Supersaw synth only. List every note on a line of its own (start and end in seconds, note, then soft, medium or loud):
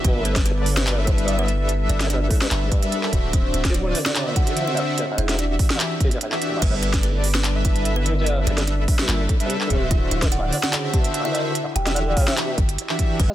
0.04 0.33 G3 medium
0.04 0.33 D4 medium
0.04 0.33 A4 medium
0.04 0.33 B4 medium
0.04 0.33 E5 medium
0.36 0.95 G3 medium
0.36 0.95 D4 medium
0.36 0.95 A4 medium
0.36 0.95 B4 medium
0.36 0.95 D5 medium
0.98 1.05 G3 medium
0.98 1.05 D4 medium
0.98 1.05 A4 medium
0.98 1.05 B4 medium
0.98 1.05 E5 medium
1.07 1.25 G3 loud
1.07 1.25 D4 medium
1.07 1.25 A4 medium
1.07 1.25 B4 medium
1.07 1.25 E5 loud
1.28 1.36 G3 medium
1.28 1.36 D4 medium
1.28 1.36 A4 medium
1.28 1.36 B4 medium
1.28 1.36 E5 loud
1.39 1.98 G3 medium
1.39 1.98 D4 medium
1.39 1.98 A4 medium
1.39 1.98 B4 medium
1.39 1.98 E5 loud
2.00 2.49 G3 medium
2.00 2.49 D4 medium
2.00 2.49 A4 medium
2.00 2.49 B4 medium
2.00 2.49 E5 medium
2.51 2.64 G3 medium
2.51 2.64 D4 medium
2.51 2.64 A4 medium
2.51 2.64 B4 medium
2.51 2.64 E5 loud
2.83 3.00 G3 medium
2.83 3.00 D4 medium
2.83 3.00 A4 medium
2.83 3.00 B4 medium
2.83 3.00 E5 loud
3.03 3.10 G3 medium
3.03 3.10 D4 medium
3.03 3.10 A4 medium
3.03 3.10 B4 medium
3.03 3.10 E5 loud
3.13 3.31 D3 medium
3.13 3.31 D4 medium
3.13 3.31 F#4 medium
3.13 3.31 C5 medium
3.13 3.31 E5 loud
3.33 3.62 D3 medium
3.33 3.62 D4 medium
3.33 3.62 F#4 medium
3.33 3.62 C5 medium
3.33 3.62 E5 medium
3.65 4.24 D3 medium
3.65 4.24 D4 medium
3.65 4.24 F#4 medium
3.65 4.24 C5 medium
3.65 4.24 D5 medium
4.26 4.34 D3 medium
4.26 4.34 D4 medium
4.26 4.34 F#4 medium
4.26 4.34 C5 medium
4.26 4.34 E5 medium
4.36 4.54 D3 loud
4.36 4.54 D4 medium
4.36 4.54 F#4 medium
4.36 4.54 C5 medium
4.36 4.54 E5 loud
4.57 4.65 D3 medium
4.57 4.65 D4 medium
4.57 4.65 F#4 medium
4.57 4.65 C5 medium
4.57 4.65 E5 medium
4.67 4.97 D3 medium
4.67 4.97 D4 medium
4.67 4.96 F#4 medium
4.67 4.97 C5 medium
4.67 4.97 E5 loud
5.29 5.78 E3 medium
5.29 5.78 D4 medium
5.29 5.78 F#4 medium
5.29 5.78 G4 medium
5.29 5.78 E5 medium
5.80 5.93 E3 medium
5.80 5.93 D4 medium
5.80 5.93 F#4 medium
5.80 5.93 G4 medium
5.80 5.93 E5 loud
6.32 6.39 E3 medium
6.32 6.39 D4 medium
6.32 6.39 F#4 medium
6.32 6.39 G4 medium
6.32 6.39 E5 medium
6.42 6.60 E3 medium
6.42 6.60 D4 medium
6.42 6.60 F#4 medium
6.42 6.60 G4 medium
6.42 6.60 E5 medium
6.62 6.91 G3 medium
6.62 6.91 D4 medium
6.62 6.91 A4 medium
6.62 6.91 B4 medium
6.62 6.91 E5 medium
6.93 7.53 G3 medium
6.93 7.52 D4 medium
6.93 7.53 A4 medium
6.93 7.53 B4 medium
6.93 7.53 D5 medium
7.55 7.62 G3 medium
7.55 7.62 D4 medium
7.55 7.62 A4 medium
7.55 7.62 B4 medium
7.55 7.62 E5 medium
7.65 7.83 G3 medium
7.65 7.83 D4 medium
7.65 7.83 A4 medium
7.65 7.83 B4 medium
7.65 7.83 E5 loud
7.85 7.94 G3 medium
7.85 7.94 D4 medium
7.85 7.94 A4 medium
7.85 7.94 B4 medium
7.85 7.94 E5 loud
7.96 8.55 G3 medium
7.96 8.55 D4 medium
7.96 8.55 A4 medium
7.96 8.55 B4 medium
7.96 8.55 E5 loud
8.58 9.06 G3 medium
8.58 9.06 D4 medium
8.58 9.06 A4 medium
8.58 9.06 B4 medium
8.58 9.06 E5 medium
9.09 9.21 G3 medium
9.09 9.21 D4 medium
9.09 9.21 A4 medium
9.09 9.21 B4 medium
9.09 9.21 E5 loud
9.40 9.58 G3 loud
9.40 9.58 D4 medium
9.40 9.58 A4 medium
9.40 9.58 B4 medium
9.40 9.58 E5 loud
9.61 9.68 G3 medium
9.61 9.68 D4 medium
9.61 9.68 A4 medium
9.61 9.68 B4 medium
9.61 9.68 E5 medium
9.70 9.88 D3 medium
9.70 9.88 D4 medium
9.70 9.88 F#4 medium
9.70 9.88 C5 medium
9.70 9.88 E5 loud
9.91 10.20 D3 medium
9.91 10.20 D4 medium
9.91 10.20 F#4 medium
9.91 10.20 C5 medium
9.91 10.20 E5 medium
10.22 10.81 D3 medium
10.22 10.81 D4 medium
10.22 10.81 F#4 medium
10.22 10.81 C5 medium
10.22 10.81 D5 medium
10.84 10.91 D3 medium
10.84 10.91 D4 medium
10.84 10.91 F#4 medium
10.84 10.91 C5 medium
10.84 10.91 E5 medium
10.94 11.12 D3 medium
10.94 11.12 D4 medium
10.94 11.12 F#4 medium
10.94 11.12 C5 medium
10.94 11.12 E5 loud
11.14 11.22 D3 medium
11.14 11.22 D4 medium
11.14 11.22 F#4 medium
11.14 11.22 C5 medium
11.14 11.22 E5 loud
11.25 11.54 D3 medium
11.25 11.54 D4 medium
11.25 11.54 F#4 medium
11.25 11.54 C5 medium
11.25 11.54 E5 loud
11.87 12.35 E3 medium
11.87 12.35 D4 medium
11.87 12.35 F#4 medium
11.87 12.35 G4 medium
11.87 12.35 E5 medium
12.37 12.50 E3 medium
12.37 12.50 D4 medium
12.37 12.50 F#4 medium
12.37 12.50 G4 medium
12.37 12.50 E5 loud
12.89 12.97 E3 medium
12.89 12.97 D4 medium
12.89 12.97 F#4 medium
12.89 12.97 G4 medium
12.89 12.97 E5 medium
12.99 13.17 E3 medium
12.99 13.17 D4 medium
12.99 13.17 F#4 medium
12.99 13.17 G4 medium
12.99 13.17 E5 loud
13.20 13.30 G3 medium
13.20 13.30 D4 medium
13.20 13.30 A4 medium
13.20 13.30 B4 medium
13.20 13.30 E5 medium